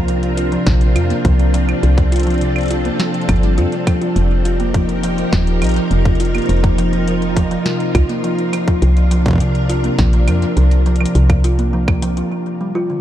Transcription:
Already playing: C2 C3 C4 D4 F4 A#4
0.08 F3, closed hi-hat
0.23 closed hi-hat
0.37 F4, closed hi-hat
0.52 F3, closed hi-hat
0.66 A#1 C3, kick, snare, closed hi-hat
0.81 closed hi-hat
0.96 F2 F4, closed hi-hat, claves
1.10 A#3, closed hi-hat
1.25 C2 F3, kick, closed hi-hat
1.39 F3, closed hi-hat
1.54 F3 A4, closed hi-hat
1.69 F3, closed hi-hat, claves
1.83 C2 F3, closed hi-hat
1.98 kick, closed hi-hat
2.12 F4, closed hi-hat
2.16 closed hi-hat
2.20 closed hi-hat
2.23 F3, closed hi-hat
2.27 closed hi-hat
2.30 closed hi-hat
2.34 closed hi-hat
2.38 C3, closed hi-hat
2.41 closed hi-hat
2.56 closed hi-hat, claves
2.58 closed hi-hat
2.61 closed hi-hat
2.63 closed hi-hat
2.66 closed hi-hat
2.68 F4, closed hi-hat
2.71 closed hi-hat
2.85 A#3, closed hi-hat
3.00 F3, snare, closed hi-hat
3.14 F3, closed hi-hat
3.21 closed hi-hat
3.29 G1 F3, kick, closed hi-hat, claves
3.36 closed hi-hat
3.43 G3, closed hi-hat
3.58 F2 F4, closed hi-hat
3.72 closed hi-hat
3.87 F3, kick, closed hi-hat, claves
4.01 F4, closed hi-hat
4.16 F1 C3 F3 D#4 G4 A#4, closed hi-hat
4.45 F4, closed hi-hat
4.60 A#3, closed hi-hat
4.74 F3, kick, closed hi-hat
4.89 F3, closed hi-hat
5.03 F3, closed hi-hat
5.18 F3, closed hi-hat
5.33 D#1 F3, kick, snare, closed hi-hat
5.47 closed hi-hat
5.62 A#1 F3, closed hi-hat, claves
5.64 closed hi-hat
5.67 closed hi-hat
5.69 closed hi-hat
5.71 closed hi-hat
5.74 F3, closed hi-hat
5.76 closed hi-hat
5.91 F1 C3, closed hi-hat
6.05 kick, closed hi-hat
6.15 closed hi-hat
6.20 F4, closed hi-hat
6.25 closed hi-hat
6.35 A#3, closed hi-hat, claves
6.38 closed hi-hat
6.42 closed hi-hat
6.46 F1 F3, closed hi-hat
6.49 F4, closed hi-hat
6.57 closed hi-hat
6.60 F3, kick, closed hi-hat
6.64 closed hi-hat
6.78 F3, closed hi-hat
6.93 F3, closed hi-hat
7.07 F3, closed hi-hat
7.22 closed hi-hat
7.37 F3, kick, closed hi-hat
7.51 F3, closed hi-hat
7.66 C3, snare, closed hi-hat
7.80 closed hi-hat
7.95 C2 F4, kick, closed hi-hat, claves
8.09 A#3, closed hi-hat
8.24 F3, closed hi-hat
8.38 F3, closed hi-hat
8.53 C3 F3 D4 A#4, closed hi-hat, claves
8.68 F3, kick, closed hi-hat
8.82 C2 F3, closed hi-hat
8.97 closed hi-hat
9.11 F3, closed hi-hat
9.26 F3, kick, closed hi-hat
9.28 kick
9.31 kick
9.33 kick
9.36 kick
9.38 C3, kick, closed hi-hat
9.55 closed hi-hat
9.69 F4, closed hi-hat
9.84 A#3, closed hi-hat
9.99 A#1 F3, kick, snare, closed hi-hat
10.13 F3, closed hi-hat
10.28 F2 F3, closed hi-hat, claves
10.42 F3, closed hi-hat
10.57 C2 F3, closed hi-hat
10.71 closed hi-hat
10.86 F3, closed hi-hat
10.96 closed hi-hat
11.01 F3, claves
11.05 closed hi-hat
11.15 C2 C3, closed hi-hat
11.30 kick, closed hi-hat, claves
11.44 F4, closed hi-hat
11.59 A#3, closed hi-hat
11.73 F3
11.88 F3, kick, claves
12.02 F3, closed hi-hat
12.17 F3, closed hi-hat
12.31 F3
12.61 G3
12.75 F4
12.90 D3

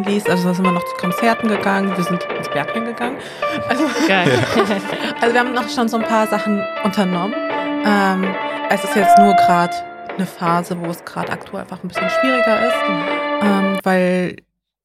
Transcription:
Already playing: F#4
0.06 D2, frame drum, darbuka dum
0.25 A#4
0.44 darbuka ka
0.64 C5
1.03 D5
1.10 D5
1.18 D5, darbuka tek, frame drum
1.26 D5
1.32 D5
1.39 D5
1.46 D5
1.53 A1 D5, darbuka dum, frame drum
1.60 D5
1.68 D5
1.75 D5
1.83 D5
1.90 D5, darbuka tek, frame drum
1.99 D5
2.06 D5
2.13 D5
2.21 D5
2.29 C2 D5, darbuka dum, frame drum
2.35 D5
2.44 D5
2.48 D5, darbuka ka
2.59 D5
2.68 D5
2.74 D5
3.02 D2, darbuka dum, frame drum
3.40 D5, darbuka ka
3.58 darbuka ka
3.79 D4
3.87 D4
3.96 D4
4.04 D4
4.11 D4
4.15 D4, darbuka tek, frame drum
4.25 D4
4.33 D4, darbuka ka
4.41 D4
4.48 D4, darbuka dum
4.52 D3 D4, frame drum
4.63 D4
4.70 D4
4.77 D4
4.85 D4, darbuka tek
4.90 D4, frame drum
5.00 D4
5.08 D4
5.16 D4
5.23 D2 D4, frame drum, darbuka dum
5.30 D4
5.39 D4
5.46 D4, darbuka ka
5.54 D4
5.60 D4, darbuka ka
5.82 darbuka ka
5.94 F5
6.00 D2 E4 E5, darbuka dum, frame drum
6.39 darbuka ka
6.57 E5
6.76 D4 D5, darbuka ka
7.13 darbuka tek, frame drum
7.32 E5, darbuka ka
7.49 A1 D4 D5, darbuka dum, frame drum
7.58 E5
7.66 D5
7.81 D4
7.87 C#4 C#5, darbuka tek, frame drum
8.23 D3 D4 D5, frame drum, darbuka dum
8.33 D4 E5
8.41 D4 D5, darbuka ka
8.49 D4 E5
8.56 D4 D5
8.62 D4 E5, darbuka ka
8.70 D4 D5
8.78 D4
8.87 D4
8.92 G5
8.97 A1 F5, frame drum, darbuka dum
9.02 F4
9.36 darbuka ka
9.53 F5
9.73 darbuka ka
10.09 darbuka tek, frame drum
10.28 darbuka ka
10.46 D2, darbuka dum, frame drum
10.84 darbuka tek, frame drum
11.21 F2, darbuka dum, frame drum
11.40 darbuka ka
11.59 darbuka ka
11.95 D2 E4 E5, darbuka dum, frame drum
12.02 F5
12.08 E5
12.33 darbuka ka
12.51 E5 F5
12.60 E5
12.69 D4 D5, darbuka ka
13.01 C#4
13.05 D5, darbuka tek, frame drum
13.11 D4
13.26 darbuka ka
13.44 A1, darbuka dum, frame drum

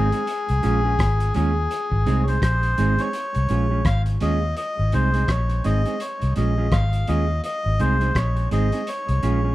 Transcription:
Already playing: G#1 G#4
0.12 G#3 C4 D#4 G#4, closed hi-hat
0.27 closed hi-hat
0.49 C2, closed hi-hat
0.63 A#1 G#3 C#4 F4 G#4, closed hi-hat
0.84 G#3 C#4 F4 G#4
0.99 G#1, kick, cross-stick, closed hi-hat
1.20 closed hi-hat
1.34 D#2 G#3 C#4 F4 G#4, closed hi-hat
1.71 closed hi-hat
1.92 G#1, kick
2.06 C2 G#3 C4 D#4 G#4, closed hi-hat
2.24 G#4 C#5
2.28 G#3 C4 D#4 C5, closed hi-hat
2.42 A#1 C5, kick, cross-stick, closed hi-hat
2.63 closed hi-hat
2.78 G#1 G#3 C4 D#4 G#4, closed hi-hat
2.99 G#3 C4 D#4 G#4 C#5, closed hi-hat
3.13 closed hi-hat
3.35 C2, closed hi-hat
3.49 A#1 G#3 C#4 F4 G#4, closed hi-hat
3.71 G#3 C#4 F4 G#4
3.85 G#1 F5, kick, cross-stick, closed hi-hat
4.06 closed hi-hat
4.20 D#2 G#3 C#4 F4 G#4 D#5, closed hi-hat
4.57 D#5, closed hi-hat
4.79 G#1
4.92 C2 G#3 C4 D#4 G#4 C5, closed hi-hat
5.14 G#3 C4 D#4 G#4, closed hi-hat
5.28 A#1 C#5, kick, cross-stick, closed hi-hat
5.50 closed hi-hat
5.64 G#1 G#3 C4 D#4 G#4 D#5, closed hi-hat
5.86 G#3 C4 D#4 G#4, closed hi-hat
6.00 C#5, closed hi-hat
6.22 C2, closed hi-hat
6.36 A#1 G#3 C#4 F4 G#4 D#5, closed hi-hat
6.58 G#3 C#4 F4 G#4
6.72 G#1 F5, kick, cross-stick, closed hi-hat
6.93 closed hi-hat
7.07 D#2 G#3 C#4 F4 G#4 D#5, closed hi-hat
7.44 D#5, closed hi-hat
7.66 G#1
7.80 C2 G#3 C4 D#4 G#4 C5, closed hi-hat
8.01 G#3 C4 D#4 G#4, closed hi-hat
8.15 A#1 C#5, kick, cross-stick, closed hi-hat
8.37 closed hi-hat
8.51 G#1 G#3 C4 D#4 G#4 D#5, closed hi-hat
8.72 G#3 C4 D#4 G#4, closed hi-hat
8.87 C#5, closed hi-hat
9.09 C2, closed hi-hat
9.23 A#1 G#3 C#4 F4 G#4, closed hi-hat
9.44 G#3 C#4 F4 G#4

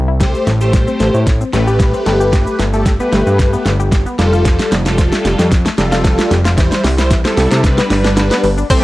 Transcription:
Already playing: C2
0.08 E4
0.20 G3 A3 G4 C5, kick, snare, closed hi-hat, shaker
0.34 shaker
0.47 A1 A3, snare, closed hi-hat, shaker
0.61 A3 G4 C5, shaker
0.73 G3, kick, snare, closed hi-hat, shaker
0.88 C4, shaker
1.00 A1 A3, snare, closed hi-hat, shaker
1.14 A2, shaker
1.27 kick, snare, closed hi-hat, shaker
1.41 C4, shaker
1.53 A1 A3 G4 B4, snare, closed hi-hat, shaker
1.67 G4, shaker
1.80 G3, kick, snare, closed hi-hat, shaker
1.94 C4, shaker
2.06 G1 A3 G4 B4, snare, closed hi-hat, shaker
2.20 G4, shaker
2.33 G3, kick, snare, closed hi-hat, shaker
2.47 shaker
2.59 G1 A3, snare, closed hi-hat, shaker
2.73 A3 G4 A4, shaker
2.86 G3, kick, snare, closed hi-hat, shaker
3.00 A3 B3 G4 B4, shaker
3.13 G1 A3, snare, closed hi-hat, shaker
3.27 G2, shaker
3.39 kick, snare, closed hi-hat, shaker
3.53 B3, shaker
3.66 G1 A3, snare, closed hi-hat, shaker
3.80 G4, shaker
3.92 G3, kick, snare, closed hi-hat, shaker
4.06 B3, shaker
4.18 F1 G3 F4 A4, snare, closed hi-hat, shaker
4.33 F4, shaker
4.45 F3, kick, snare, closed hi-hat, shaker
4.59 snare, shaker
4.72 F1 G3, snare, closed hi-hat, shaker
4.86 G3 F4 A4, snare, shaker
4.98 F3, kick, snare, closed hi-hat, shaker
5.12 A3, snare, shaker
5.25 F1 G3, snare, closed hi-hat, shaker
5.39 F2, snare, shaker
5.52 kick, snare, closed hi-hat, shaker
5.66 A3, snare, shaker
5.78 F1 G3 F4 A4, snare, closed hi-hat, shaker
5.92 F4, snare, shaker
6.04 F3, kick, snare, closed hi-hat, shaker
6.19 A3, snare, shaker
6.31 F1 G3, snare, closed hi-hat, shaker
6.45 F4, snare, shaker
6.57 E3 G3 E4 C5, kick, snare, closed hi-hat, shaker
6.72 snare, shaker
6.84 C2 G3, snare, open hi-hat, shaker
6.98 G3 E4 C5, snare, shaker
7.11 E3, kick, snare, closed hi-hat, shaker
7.25 G3 C4 E4 A4, snare, shaker
7.37 C2 G3, snare, open hi-hat, shaker
7.51 C3, snare, shaker
7.64 G3 D4 B4, kick, snare, closed hi-hat, shaker
7.78 B3, snare, shaker
7.90 G1 G3, snare, open hi-hat, shaker
8.04 D4, snare, shaker
8.17 D3, snare, closed hi-hat, shaker
8.31 B3, snare, shaker
8.43 G1 G3, open hi-hat, shaker
8.58 D4, shaker
8.70 E3 G3 A3 C4 E4 G4 A4 C5, kick, closed hi-hat, crash, shaker

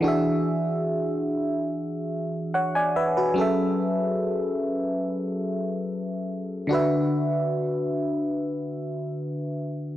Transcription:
0.01 E3 D4 F#4
0.06 G#4 E5
2.54 C#5 F#5
2.75 D5 G#5
2.96 B4 E5
3.17 F#4 B4
3.34 F#3 C#4 G#4
3.39 A4 E5
6.67 D3 D4 F#4
6.73 B4 E5

